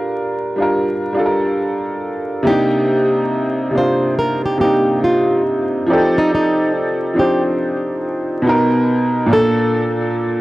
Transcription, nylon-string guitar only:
2.47 G4
3.78 C5
4.19 A#4
4.46 G4
4.61 G4
5.04 F4
6.18 D#4
6.35 D#4
7.19 G4
9.33 A4

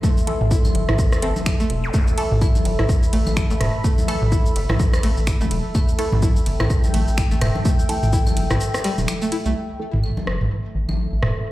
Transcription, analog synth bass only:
0.41 A1
0.75 G1
0.88 A1
1.22 G1
1.70 E1
2.32 A1
2.65 G1
2.79 A1
3.13 A1
3.27 A1
3.50 A1
3.60 E1
4.22 A1
4.56 G1
4.70 A1
5.03 A1
5.17 A1
5.41 A1
5.51 E1
6.12 A1
6.46 G1
6.60 A1
6.94 A1
7.08 A1
7.31 A1
7.41 E1
8.03 A1
8.37 G1
8.50 A1
8.98 E1
9.46 C2
9.93 A1
10.27 G1
10.41 A1
10.75 A1
10.89 A1
11.12 A1
11.22 E1

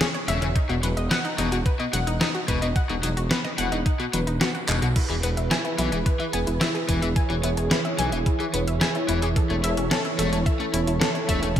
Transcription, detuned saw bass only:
0.28 E1
0.42 E1
0.69 E1
0.83 E1
0.97 E1
1.38 E1
1.52 E1
1.93 E1
2.07 E1
2.48 E1
2.62 E1
2.90 E1
3.03 E1
3.17 E1
3.58 E1
3.72 E1
4.13 E1
4.27 E1
4.68 E1
4.82 B1
5.10 E1
5.23 E1
5.37 E1
5.78 B1
5.92 E1
6.33 E1
6.47 E1
6.89 E1
7.02 E1
7.30 E1
7.44 E1
7.57 E1
7.99 B1
8.12 E1
8.54 E1
8.67 E1
9.09 E1
9.22 E1
9.50 E1
9.64 E1
9.77 E1
10.19 E1
10.32 E1
10.74 E1
10.87 E1
11.29 E1
11.42 E1

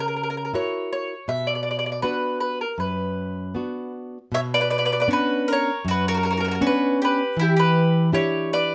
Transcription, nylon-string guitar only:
Already playing: C#3
0.54 E4 F#4 A#4
1.28 B2
2.03 B3 D4 F#4
2.78 F#2
3.55 B3 D4 F#4
4.32 B2
5.08 B3 C#4 D4
5.85 F#2
6.61 B3 C#4 D4
7.37 E3
8.12 D4 E4 G4

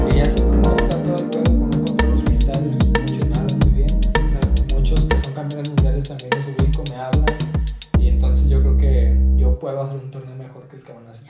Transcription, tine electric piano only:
Already playing: G#3 A#3 D4
0.00 F4 A#4
0.62 G#3 A#3 D4 F4
0.66 A#4

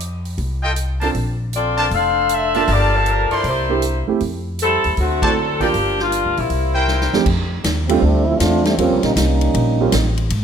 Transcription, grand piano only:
1.02 C4 D4 F4 A4
2.55 A#3 D4 F4 A4
3.69 A#3 D4 E4 G4
4.07 A3 C4 E4 G4
5.24 A3 C4 E4 F#4
5.60 A#3 D4 F4 A#4
7.13 F2 A3 C4 D4 G4
7.89 G3 A3 C4 D4 F4
8.79 G3 A#3 C4 C#4 F4
9.81 G3 A#3 C4 C#4 F4

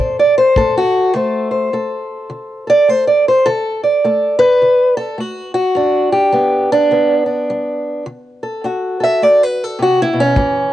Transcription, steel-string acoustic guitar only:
Already playing: A4
0.00 D3 C5
0.19 D5
0.38 C5
0.57 A3 A4
0.77 F#4
1.14 D3 A3 A4 C5
1.51 C5
1.73 A3 A4
2.30 D3
2.67 A4 D5
2.88 A3 C5
3.07 D5
3.28 C5
3.46 D3 A4
3.84 D5
4.04 A3 A4
4.39 B4
4.62 D3
4.97 A4
5.18 A3 F#4
5.54 F#4
5.75 G2 D4
6.12 G4
6.32 G3 B3
6.72 D4
6.91 D3 B3
7.26 D4
7.50 G3
8.06 D3
8.43 A4
8.64 D4 F#4
9.00 A4 E5
9.22 A3 D5
9.43 B4
9.64 A4
9.79 C3 F#4
10.02 E4
10.13 B2
10.20 C#4
10.37 A2 E3

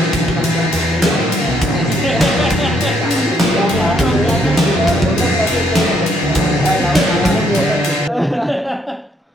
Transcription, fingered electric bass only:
0.00 E3
0.43 E3
0.73 E2
1.18 A2
1.47 B1
1.62 A1
2.07 A1
2.37 E2
2.82 A2
3.41 A1
3.71 F#1
3.99 F1
4.44 D2
4.75 F2
5.19 F2
5.49 F1
5.92 A1
6.23 D2
6.36 D2
6.83 D2
7.13 A1
7.57 D3

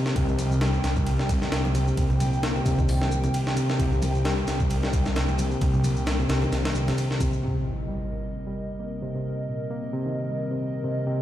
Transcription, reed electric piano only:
Already playing: A#2 C3 D#3 A#3
0.16 C3
0.61 G3
1.19 G3
1.52 A#3
1.75 C3
1.87 C3
2.20 A#2
2.43 A#3
2.56 C3
2.66 C3
2.79 D#3
3.01 G3
3.24 C3
3.56 C3
3.79 C3
4.25 G3
4.83 G3
5.16 A#3
5.38 C3
5.51 C3
5.84 A#2
6.07 A#3
6.19 C3
6.29 C3
6.42 D#3
6.65 G3
6.88 C3
7.20 C3
7.43 C3
7.88 G3
8.47 G3
8.80 A#3
9.02 C3
9.15 C3
9.48 A#2
9.71 A#3
9.83 C3
9.93 C3
10.06 D#3
10.29 G3
10.51 C3
10.84 C3
11.07 C3

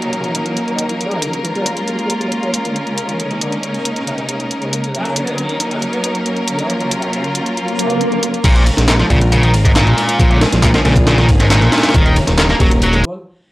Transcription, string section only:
Already playing: F#3 A#3 C#4 D#4 A#4
1.44 G#3 C#4 F4
3.19 D#4
4.95 F#3 A#3 C#4 D#4 A#4
6.70 F4
8.44 G#3 A#3 C#4 F4 A#4
10.21 G#4
11.94 F#3 D#4 A#4

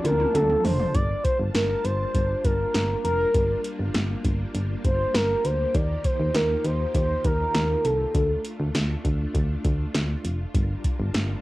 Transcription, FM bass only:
0.04 D2
0.35 D2
0.65 F1
0.95 G1
1.39 G1
1.55 G1
1.85 G1
2.15 G1
2.45 G1
2.75 G1
3.04 F1
3.35 G1
3.80 G1
3.95 G1
4.25 G1
4.55 G1
4.85 G1
5.14 G1
5.45 D2
5.75 D#2
6.20 D#2
6.35 D#2
6.65 D#2
6.95 D#2
7.25 D#2
7.55 D#2
7.85 C2
8.15 D2
8.60 D2
8.75 D2
9.05 D2
9.35 D2
9.65 D2
9.95 D2
10.25 F1
10.55 G1
11.00 G1
11.15 G1

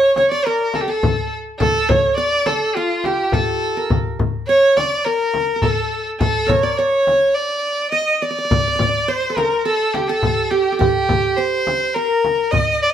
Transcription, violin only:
Already playing: C#5
0.17 C#5
0.31 D5
0.46 A#4
0.75 A4
0.81 G4
0.89 A4
1.59 A4
1.89 C#5
2.17 D5
2.47 A4
2.76 F4
3.04 G4
3.33 A4
4.48 C#5
4.77 D5
5.05 A#4
5.62 A4
6.21 A4
6.48 C#5
6.63 D5
6.77 C#5
7.35 D5
7.92 D#5
8.15 D#5
8.21 D5
9.09 C5
9.37 A#4
9.67 A4
9.94 G4
10.08 A4
10.50 G4
10.80 G4
11.37 C5
11.94 A#4
12.51 D#5
12.82 D5
12.90 D#5

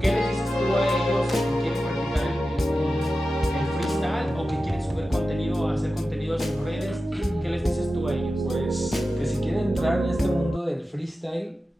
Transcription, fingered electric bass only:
0.04 A#1
2.16 D2
2.59 D#2
4.69 G1
5.12 G#1
7.22 E1
7.65 F1
8.91 G#1
9.76 C2
10.19 C#2

